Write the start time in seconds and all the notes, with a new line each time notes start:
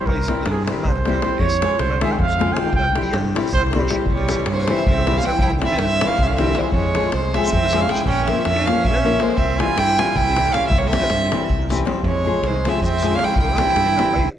0.06 C2 A#4, davul low
0.18 davul high
0.28 G3 C4 E4 G4, davul high
0.37 davul high
0.46 G2, davul high
0.50 G#4
0.65 G3 C5, davul high
0.70 C4 E4 G4 A#4
0.77 davul high
0.85 C2 C5, davul low
0.96 davul high
1.05 G3 C4 E4 G4, davul high
1.22 G3 C4 E4 G4, davul high
1.39 F2 C#5, davul low
1.52 davul high
1.62 G#3 C4 F4 G#4, davul high
1.71 davul high
1.79 C2 C5, davul high
2.01 G#3 C4 F4 G#4 E5, davul high
2.11 G5, davul high
2.19 F2 F5, davul low
2.30 davul high
2.39 G#3 C4 F4 G#4, davul high
2.53 G#3 C4 G#5, davul high
2.57 F4 G#4 G5
2.65 davul high
2.73 C2 G5, davul low
2.84 davul high
2.96 G3 C4 E4 G4, davul high
3.05 davul high
3.13 G2, davul high
3.25 davul high
3.35 G3 C4 E4 G4, davul high
3.45 davul high
3.52 C2 C5, davul low
3.63 davul high
3.73 G3 C4 E4 G4, davul high
3.82 davul high
3.90 G3 C4 E4 G4, davul high
3.98 davul high
4.05 C2, davul low
4.12 G3 C#5
4.18 davul high
4.29 E3 G3 C4 E4 G4, davul high
4.37 davul high
4.46 G2, davul high
4.51 G3 A#3 C5 C#5
4.62 G#3 C5
4.67 E3 G3 C4 E4 G4, davul high
4.73 C4 E5, davul high
4.86 C2 E5, davul low
4.91 C4
5.05 E3 G3 C4 E4 G4, davul high
5.15 C#4 F5, davul high
5.22 E3 G3 C4 E4 G4 G5
5.29 E4, davul high
5.39 C2 E4 G5, davul low
5.51 davul high
5.61 E3 G3 C4 E4 G4, davul high
5.65 E5
5.70 davul high
5.79 G2, davul high
5.83 C4 E5
6.01 E3 G3 C4 C#4 E4 G4, davul high
6.07 F5
6.11 davul high
6.18 C2 C4, davul low
6.23 C#4 E5
6.27 F5
6.33 C4 E5
6.38 E3 G3 C4 E4 G4, davul high
6.47 davul high
6.54 E3 G3 G#3 C4 E4 G4, davul high
6.58 C5
6.64 davul high
6.72 F2 G#3 C#5, davul low
6.84 davul high
6.94 F3 G#3 C4 F4 G#4, davul high
7.03 davul high
7.12 C2 G#3 C5, davul high
7.34 F3 G#3 C4 F4 G#4 E5, davul high
7.44 davul high
7.50 F2 C4 E5, davul low
7.73 F3 G#3 C4 F4 G#4, davul high
7.80 C#4 F5, davul high
7.88 F3 G#3 C4 E4 F4 G#4 G5, davul high
7.97 davul high
8.06 A#1 C#4 G5, davul low
8.17 davul high
8.27 F3 A#3 C#4 F4 A#4 E5, davul high
8.31 C4
8.36 davul high
8.44 F2 E5, davul high
8.49 C#4
8.56 davul high
8.66 F3 A#3 C#4 F4 A#4 F5, davul high
8.70 C#4
8.76 davul high
8.84 A#1 C#4 E5, davul low
9.04 F3 A#3 C#4 F4 A#4
9.12 davul high
9.20 F3 G#3 A#3 C#4 F4 A#4 C5, davul high
9.28 davul high
9.35 C2 C4 E5, davul low
9.50 davul high
9.59 E3 G3 C4 E4 F4 G#5, davul high
9.63 G4
9.69 davul high
9.77 G2 E4 G5, davul high
9.98 E3 G3 C4 E4 F4 G4 G#5, davul high
10.15 C2 E4 G5, davul low
10.36 E3 G3 C4 E4 G4, davul high
10.45 davul high
10.52 E3 G3 C4 C#4 E4 F5, davul high
10.57 G4
10.62 davul high
10.68 C2 C4 E5, davul low
10.78 A#3 C#5, davul high
10.87 C4 E5
10.92 E3 G3 C4 E4 G4, davul high
11.02 davul high
11.10 G2, davul high
11.32 E3 G3 C4 E4 G4, davul high
11.41 davul high
11.49 C2, davul low
11.70 E3 G3 C4 E4 G4, davul high
11.78 davul high
11.85 E3 G3 C4 E4 G4, davul high
11.96 davul high
12.03 F2 G#3, davul low
12.07 C#5
12.15 davul high
12.25 F3 G#3 C4 F4 G#4
12.34 davul high
12.43 C2 G#3 C5, davul high
12.65 F3 G#3 C4 F4 G#4 E5, davul high
12.74 davul high
12.82 F2 C4 E5, davul low
13.03 F3 G#3 C4 F4 G#4, davul high
13.11 C#4, davul high
13.15 F5, davul high
13.19 F3 G#3 C4 F4 G#4
13.24 E4 G5, davul high
13.36 C2 E4, davul low
13.41 G5
13.48 davul high
13.58 E3 G3 C4 E4 G4, davul high
13.67 davul high
13.76 G2, davul high
13.88 davul high
13.98 E3 G3 C4 E4 G4, davul high
14.08 davul high
14.16 C2, davul low
14.28 davul high